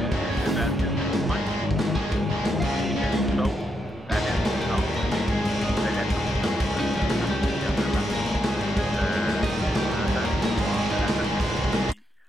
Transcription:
Already playing: D#2 A#2 D#4 D#5
0.11 F#1 F#2 C#3 F#3, kick, crash
0.29 F#1 F#2 C#3 F#3 C#4 C#5
0.37 kick
0.45 F#1 F#2 C#3, snare, crash
0.62 F#1 F#2 C#3, kick
0.79 F#1 F#2 C#3, kick, crash
0.95 F#1 F#2 C#3 F#3
1.11 F#1 F#2 C#3, snare, crash
1.29 G#1 G#2 D#3 G#3, kick
1.46 G#1 G#2 D#3 G#3, crash
1.62 G#1 G#2 D#3
1.71 kick
1.78 G#1 G#2 D#3, snare, crash
1.95 G#1 G#2 D#3 G#3 G#4 G#5, kick
2.12 G#1 G#2, kick, crash
2.16 D#3
2.30 G#1 G#2 D#3 G#3
2.45 D#2 G#2, snare, crash
2.49 D#3
2.60 C#2 C#3 F4 F5, kick, crash
2.64 G#3 C#4
2.79 C#2 C#3 G#3, crash
2.95 C#2 C#3 G#3 C#4
3.04 kick
3.12 C#2 C#3 G#3, snare, crash
3.28 F2 C#3 G#3, kick
3.45 kick, crash
4.11 D#1 D#2 A#2 D#3 D#4 D#5, kick, crash
4.28 D#1 D#2 A#2 D#3 F3 F4, crash
4.37 kick
4.44 C#2 D#2 A#2 D#3 G3 G4, snare, crash
4.61 D#1 D#2 A#2 D#3 G3 G4, crash
4.78 D#2 A#2 D#3, kick, crash
4.94 D#2 A#2 D#3 A#3 A#4, crash
5.03 kick
5.10 G1 D#2 A#2 D#3 A#3 A#4, snare, crash
5.28 G#1 G#2 D#3 G#3 G#4, kick, crash
5.43 G#1 G#2 D#3 G#3, crash
5.61 G#1 G#2 D#3 G#3 D#4 D#5, crash
5.69 kick
5.77 C#2 G#2 D#3 G#3, snare, crash
5.93 G#1 G#2 D#3 G#3, crash
6.09 D#1 G#2 D#3 G#3, kick, crash
6.26 C2 G#2 D#3 G#3, crash
6.35 kick
6.43 F2 G#2 D#3 G#3, snare, crash
6.59 C#2 C#3 G#3 C#4, kick, crash
6.76 C#2 C#3 G#3 C#4 D#4, crash
6.80 D#5
6.93 C#2 C#3 F3 G#3 C#4 F4, crash
7.02 kick
7.09 A#1 C#3 G#3 C#4, snare, crash
7.27 C#2 C#3 G3 G#3 C#4 G4, crash
7.43 C#3 G3 G#3 C#4, kick, crash
7.48 G4
7.61 C#3 G#3 C#4, crash
7.69 kick
7.77 C#2 C#3 G#3 C#4, snare, crash
7.81 G#4
7.94 G#1 G#2 D#3 G#3, kick, crash
8.09 G#1 G#2 D#3 G#3 A#3, crash
8.13 A#4
8.26 G#1 G#2 D#3 G#3, crash
8.35 kick
8.43 C#2 G#2 D#3 G#3, snare, crash
8.48 G#4
8.59 G#1 G#2 D#3 G3 G#3 G4, crash
8.76 D#1 G#2 D#3 G#3 G#4, kick, crash
8.92 C2 G#2 D#3 G#3, crash
9.01 kick
9.09 F2 G#2 D#3 G#3, snare
9.25 D2 G#2 D#3 G#3, snare
9.42 D#1 D#2 A#2 D#3 D#5, kick, crash
9.46 D#4
9.59 D#1 D#2 A#2 D#3 F3 F4, crash
9.67 kick
9.75 C#2 D#2 A#2 D#3 G3 G4, snare, crash
9.89 D#1 D#2 A#2 D#3 G3 G4, crash
10.08 D#2 A#2 D#3, kick, crash
10.24 D#2 A#2 D#3 A#3 A#4, crash
10.33 kick
10.41 A#1 D#2 A#2 D#3 A#3 A#4, snare, crash
10.57 G#1 G#2 D#3 G#3 G#4, kick, crash
10.74 G#1 G#2 D#3 G#3, crash
10.90 G#1 G#2 D#3 G#3 D#4 D#5, crash
10.99 kick
11.08 C#2 G#2 D#3 G#3, snare, crash
11.22 G#1 G#2 D#3 G#3, crash
11.40 D#1 G#2 D#3 G#3, kick, crash
11.56 C2 G#2 D#3 G#3, crash
11.64 kick
11.72 C2 G#2 D#3 G#3, snare, crash
11.89 C#2 C#3 G#3 C#4, kick, crash

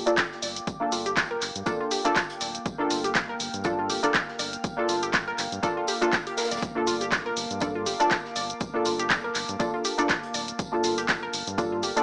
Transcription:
Already playing: A#3 F5 G5 D6
0.06 A#3 D4 F4 A4 D5, closed hi-hat, shaker
0.17 kick, snare, clap, closed hi-hat, tambourine, shaker
0.32 snare
0.42 G1 D5, open hi-hat, tambourine, shaker
0.56 closed hi-hat, shaker
0.67 G1, kick, closed hi-hat, tambourine, shaker
0.80 A#3 D4 F4 A4
0.92 G1 F4, open hi-hat, tambourine, shaker
1.06 G4, closed hi-hat, shaker
1.17 kick, snare, clap, closed hi-hat, tambourine, shaker
1.31 A#4
1.42 G1, clap, open hi-hat, tambourine, shaker
1.55 G2, closed hi-hat, shaker
1.66 A#3 D4 F4 A4 D5, kick, closed hi-hat, tambourine, shaker
1.81 F4
1.91 G4, open hi-hat, tambourine, shaker
2.05 A#3 D4 F4 A4 D5, closed hi-hat, shaker
2.16 kick, snare, clap, closed hi-hat, tambourine, shaker
2.29 closed hi-hat
2.41 D1 D5, open hi-hat, tambourine, shaker
2.55 closed hi-hat, shaker
2.66 G1 F6, kick, closed hi-hat, tambourine, shaker
2.78 A#3 D4 F4 A4
2.90 G1 F4, open hi-hat, tambourine, shaker
3.04 G4, closed hi-hat, shaker
3.15 kick, snare, clap, closed hi-hat, tambourine, shaker
3.29 A#4
3.40 G1, open hi-hat, tambourine, shaker
3.54 G2, closed hi-hat, shaker
3.64 A#3 D4 F4 A4 D5, kick, closed hi-hat, tambourine, shaker
3.79 F4
3.89 G1 G4, open hi-hat, tambourine, shaker
4.03 A#3 D4 F4 A4 D5, closed hi-hat, shaker
4.14 kick, snare, clap, closed hi-hat, tambourine, shaker
4.28 snare
4.39 G1 D5, open hi-hat, tambourine, shaker
4.53 closed hi-hat, shaker
4.64 G1, kick, closed hi-hat, tambourine, shaker
4.77 A#3 D4 F4 A4
4.89 G1 F4, open hi-hat, tambourine, shaker
5.03 G4, closed hi-hat, shaker
5.13 kick, snare, clap, closed hi-hat, tambourine, shaker
5.28 A#4
5.38 G1, clap, open hi-hat, tambourine, shaker
5.52 G2, closed hi-hat, shaker
5.63 A#3 D4 F4 A4 D5, kick, closed hi-hat, tambourine, shaker
5.77 F4
5.87 G4, open hi-hat, tambourine, shaker
6.01 A#3 D4 F4 A4, closed hi-hat, shaker
6.12 kick, snare, clap, closed hi-hat, tambourine, shaker
6.27 G4, closed hi-hat
6.37 A#4, snare, open hi-hat, tambourine, shaker
6.45 snare, tambourine
6.51 D1 D5, snare, closed hi-hat, tambourine, shaker
6.57 snare, tambourine
6.62 G1 A5 D6, kick, closed hi-hat, tambourine, shaker
6.75 A#3 D4 F4 A4
6.87 G1 F4, open hi-hat, tambourine, shaker
7.00 G4, closed hi-hat, shaker
7.12 kick, snare, clap, closed hi-hat, tambourine, shaker
7.26 A#4
7.37 G1, open hi-hat, tambourine, shaker
7.51 G2, closed hi-hat, shaker
7.60 A#3 D4 F4 A4 D5, kick, closed hi-hat, tambourine, shaker
7.75 F4
7.86 G1 G4, open hi-hat, tambourine, shaker
8.00 A#3 D4 F4 A4 D5, closed hi-hat, shaker
8.11 kick, snare, clap, closed hi-hat, tambourine, shaker
8.25 snare
8.36 G1 D5, open hi-hat, tambourine, shaker
8.50 closed hi-hat, shaker
8.60 G1, kick, closed hi-hat, tambourine, shaker
8.74 A#3 D4 F4 A4
8.85 G1 F4, open hi-hat, tambourine, shaker
8.99 G4, closed hi-hat, shaker
9.10 kick, snare, clap, closed hi-hat, tambourine, shaker
9.24 A#4
9.35 G1, clap, open hi-hat, tambourine, shaker
9.49 G2, closed hi-hat, shaker
9.59 A#3 D4 F4 A4 D5, kick, closed hi-hat, tambourine, shaker
9.74 F4
9.85 G4, open hi-hat, tambourine, shaker
9.98 A#3 D4 F4 A4 D5, closed hi-hat, shaker
10.09 kick, snare, clap, closed hi-hat, tambourine, shaker
10.23 closed hi-hat
10.34 D1 D5, open hi-hat, tambourine, shaker
10.48 closed hi-hat, shaker
10.59 G1 F6, kick, closed hi-hat, tambourine, shaker
10.72 A#3 D4 F4 A4
10.84 G1 F4, open hi-hat, tambourine, shaker
10.98 G4, closed hi-hat, shaker
11.09 kick, snare, clap, closed hi-hat, tambourine, shaker
11.23 A#4
11.33 G1, open hi-hat, tambourine, shaker
11.47 G2, closed hi-hat, shaker
11.58 A#3 D4 F4 A4 D5, kick, closed hi-hat, tambourine, shaker
11.72 F4
11.83 G1 G4, open hi-hat, tambourine, shaker
11.96 A#3 D4 F4 A4 D5, closed hi-hat, shaker

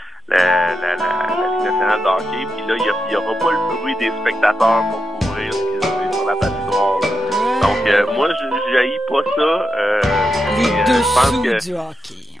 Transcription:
0.38 D3 A3 D4 F#4 A4
0.68 D4 F#4 A4
0.98 D3 A3 D4 E4 F#4 A4
1.29 D4 F#4 A4
1.59 A3 D4 F#4 A4
1.89 D4 F#4 A4
2.19 D3 A3 D4 F#4 A4
2.48 A3 C#4 E4 A4
2.79 A2 E3 A3 C#4 E4 A4 C#5
3.09 A3 C#4 E4 A4
3.40 A2 E3 A3 C#4 E4 A4 B4
3.69 A3 C#4 E4 A4
3.99 A3 C#4 E4 A4
4.29 A3 C#4 E4 A4
4.60 A2 E3 A3 C#4 E4 A4
4.90 A3 C#4 E4 A4
5.21 G3 D4 G4 B4, kick, closed hi-hat
5.51 D4 G4 B4, closed hi-hat
5.80 G3 D4 F#4 B4, cross-stick, closed hi-hat
6.11 D4 G4 B4, closed hi-hat
6.41 G3 D4 G4 B4, kick, closed hi-hat
6.71 D4 G4 B4, closed hi-hat
7.01 G3 D4 G4 B4, cross-stick, closed hi-hat
7.31 D4 G4 B4, closed hi-hat
7.61 C5, kick, crash
8.08 D5
8.22 E5
8.51 C5
9.26 D5
9.41 E5
10.02 D2 D3 A3 D4 F#4 A4 D5, kick, crash
10.32 D2 D4 F#4 A4, closed hi-hat
10.47 C5
10.62 D3 A3 D4 F#4 A4, cross-stick, closed hi-hat
10.93 D4 F#4 A4 B4, closed hi-hat
11.22 A3 D4 F#4 A4, kick, closed hi-hat

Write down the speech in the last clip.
la, la, la, la Ligue nationale de hockey. Puis là, il n'y aura pas le bruit des spectateurs pour couvrir ce qui se dit sur la patinoire. Là. Ouais, Donc, ouais, euh, ouais. moi, je pas ça. Euh, Les et, euh, dessous que- du hockey.